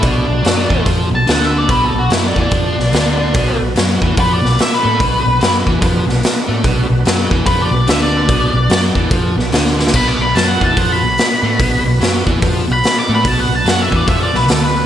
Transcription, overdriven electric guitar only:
X:1
M:4/4
L:1/8
Q:"Swing" 1/4=145
K:Bm
V:1 name="Overdriven electric guitar" clef=bass
B,, B,, F, E, ^E, B,, D,2 | B,, B,, F, E, ^E, B,, D,2 | B,, B,, F, E, ^E, B,, z A, | B,, B,, F, E, ^E, B,, z A, |
B,, B,, F, E, ^E, B,, D,2 | B,, B,, F, E, ^E, B,, D,2 | B,, B,, F, E, ^E, B,, z A, | B,, B,, F, E, ^E, B,, z A, |
B,, B,, F, E, ^E, B,, D,2 |]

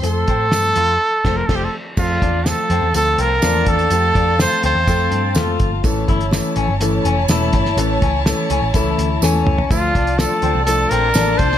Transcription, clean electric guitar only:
X:1
M:4/4
L:1/8
Q:1/4=124
K:F
V:1 name="Clean electric guitar"
z C z F z4 | z D z C z C D2 | z D z C C2 F2 | z E z ^C z C E2 |
z ^C z C E2 C2 | z D z C z C D2 |]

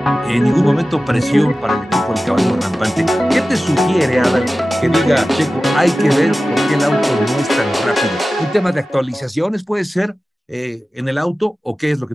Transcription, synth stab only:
X:1
M:4/4
L:1/8
Q:1/4=129
K:F#m
V:1 name="Synth stab"
[B,CFG]4- [B,CFG] z2 [B,CFG] | [CEFA]4- [CEFA] [CEFA] z2 | [CEFA]4- [CEFA] [CEFA] z2 | [B,CFG]4 [B,CFG]4 |
[B,CFG]2 [B,CFG]2 z4 |]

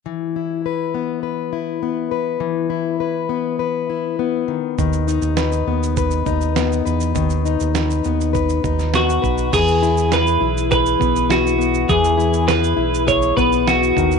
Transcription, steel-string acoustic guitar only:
X:1
M:4/4
L:1/8
Q:1/4=101
K:E
V:1 name="Steel-string acoustic guitar"
E, E B B, B E B, B | E, E B B, B E B, D, | D, D B B, B D B, B | D, D B B, B D B, B |
E, E G E G B, E B, | E, E G E G B, E D, |]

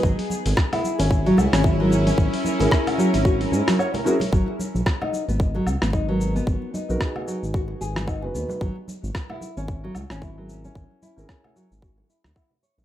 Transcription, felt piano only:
X:1
M:4/4
L:1/16
Q:"Swing 16ths" 1/4=112
K:G#m
V:1 name="Felt piano"
z12 z [CEGA]3- | [CEGA]3 [CEGA] [CE]8- [CE] z [CEGA] z | z12 z [B,DFA]3- | [B,DFA]3 [B,DFA] [B,DG]8- [B,DG] [B,DFB]3 |
z12 z [CEGA]3- | [CEGA]3 [CEGA] [CE]8- [CE] z3 |]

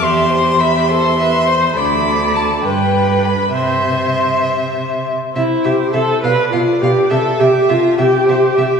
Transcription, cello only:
X:1
M:6/8
L:1/8
Q:3/8=68
K:C
V:1 name="Cello" clef=bass
E,,6 | D,,3 G,,3 | C,4- C, z | C, C, C, B,, B,, B,, |
C, C, C, C, C, C, |]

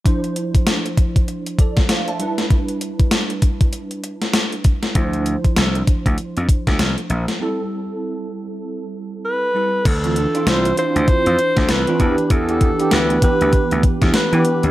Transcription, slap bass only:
X:1
M:4/4
L:1/16
Q:"Swing 16ths" 1/4=98
K:Ddor
V:1 name="Slap bass" clef=bass
z16 | z16 | D,,3 z C,,2 z D,, z F,, z D,, C,, z _B,,, z | z16 |
D,,3 z C,,2 z D,, z F,, z D,, C,, z E,, z | E,,3 z D,,2 z D,, z D,, z E,, z E, z _E,, |]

